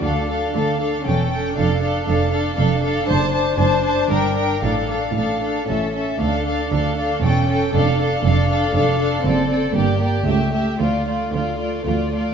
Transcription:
<<
  \new Staff \with { instrumentName = "Violin section" } { \time 3/4 \key d \minor \tempo 4 = 117 f''8 f''8 f''8 f''8 g''8 g''8 | f''8 f''8 f''8 f''8 f''8 f''8 | a''8 a''8 a''8 a''8 g''8 g''8 | f''8 f''8 f''8 f''8 e''8 e''8 |
f''8 f''8 f''8 f''8 g''8 g''8 | f''8 f''8 f''8 f''8 f''8 f''8 | d''8 d''8 d''8 d''8 e''8 e''8 | d''8 d''8 d''8 d''8 d''8 d''8 | }
  \new Staff \with { instrumentName = "Violin section" } { \time 3/4 \key d \minor a'8 a'8 a'8 a'8 a'8 a'8 | a'8 a'8 a'8 a'8 a'8 a'8 | c''8 c''8 c''8 c''8 bes'8 bes'8 | a'8 a'8 a'8 a'8 a'8 a'8 |
a'8 a'8 a'8 a'8 a'8 a'8 | a'8 a'8 a'8 a'8 a'8 a'8 | a'8 a'8 g'8 g'8 g'8 g'8 | f'8 f'8 f'8 f'8 f'8 f'8 | }
  \new Staff \with { instrumentName = "Viola section" } { \time 3/4 \key d \minor d'8 d'8 d'8 d'8 cis'8 cis'8 | d'8 d'8 d'8 d'8 d'8 d'8 | d'8 d'8 d'8 d'8 d'8 d'8 | d'8 d'8 d'8 d'8 cis'8 cis'8 |
d'8 d'8 d'8 d'8 cis'8 cis'8 | d'8 d'8 d'8 d'8 d'8 d'8 | c'8 c'8 bes8 bes8 a8 a8 | a8 a8 a8 a8 a8 a8 | }
  \new Staff \with { instrumentName = "Cello section" } { \clef bass \time 3/4 \key d \minor d,4 d,4 e,4 | f,4 f,4 f,4 | fis,4 fis,4 g,4 | a,4 a,4 a,4 |
d,4 d,4 e,4 | f,4 f,4 f,4 | fis,4 g,4 cis,4 | d,4 d,4 d,4 | }
  \new Staff \with { instrumentName = "Double bass section" } { \clef bass \time 3/4 \key d \minor d,4 d,4 e,,4 | f,,4 f,,4 f,,4 | fis,,4 fis,,4 g,,4 | a,,4 a,,4 a,,4 |
d,4 d,4 e,,4 | f,,4 f,,4 f,,4 | fis,,4 g,,4 cis,4 | d,4 d,4 d,4 | }
>>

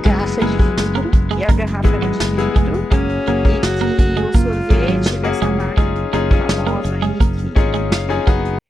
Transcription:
<<
  \new Staff \with { instrumentName = "Alto saxophone" } { \time 4/4 \key cis \mixolydian \tempo 4 = 84 r1 | cis'4 fis'8 fis'8 eis'4. r8 | r1 | }
  \new Staff \with { instrumentName = "Grand piano" } { \time 4/4 \key cis \mixolydian << { r1 | r1 | r2. eis''16 gis''8. | } \\ { <gis b e' gis'>8 <gis b e' gis'>16 <gis b e' gis'>4~ <gis b e' gis'>16 r8 <gis b e' gis'>8 r16 <gis b e' gis'>8 r16 | <ais cis' fis' gis'>8 <ais cis' fis' gis'>16 <ais cis' fis' gis'>4~ <ais cis' fis' gis'>16 r8 <fis ais cis' gis'>8 r16 <ais cis' fis' gis'>8 r16 | <cis' dis' eis' gis'>8 <cis' dis' eis' gis'>16 <cis' dis' eis' gis'>4~ <cis' dis' eis' gis'>16 r8 <cis' dis' eis' gis'>8 r16 <cis' dis' eis' gis'>16 <b dis' fis' gis'>8 | } >> }
  \new Staff \with { instrumentName = "Clean electric guitar" } { \clef bass \time 4/4 \key cis \mixolydian gis16 r16 ais16 r8 ais16 r16 gis16 ais16 r8 fis16 r8 gis16 r16 | gis16 r16 ais16 r8 ais16 r16 gis16 ais16 r8 fis16 r8 gis16 r16 | gis16 r16 ais16 r8 ais16 r16 gis16 ais16 r8 gis16 r8 ais16 r16 | }
  \new Staff \with { instrumentName = "Fretless electric bass" } { \clef bass \time 4/4 \key cis \mixolydian fis,,8 fis,,8 fis,,8 fis,,8 fis,,8 gis,,8 fis,,8 eis,,8 | fis,,8 fis,,8 fis,,8 fis,,8 fis,,8 gis,,8 fis,,8 eis,,8 | fis,,8 fis,,8 fis,,8 fis,,8 fis,,8 gis,,8 fis,,8 fis,,8 | }
  \new DrumStaff \with { instrumentName = "Drums" } \drummode { \time 4/4 <hh bd>16 hh16 hh16 <hh bd>16 sn16 hh16 <hh bd>16 hh16 <hh bd>16 hh16 <hh bd>16 hh16 sn16 hh16 <hh bd>16 hh16 | <hh bd>16 hh16 hh16 <hh bd>16 sn16 hh16 <hh bd>16 hh16 <hh bd>16 hh16 <hh bd>16 hh16 sn16 hh16 hh16 hh16 | <hh bd>16 hh16 hh16 <hh bd>16 sn16 hh16 hh16 hh16 <hh bd>16 hh16 <hh bd>16 hh16 sn16 hh16 <hh bd>16 hh16 | }
>>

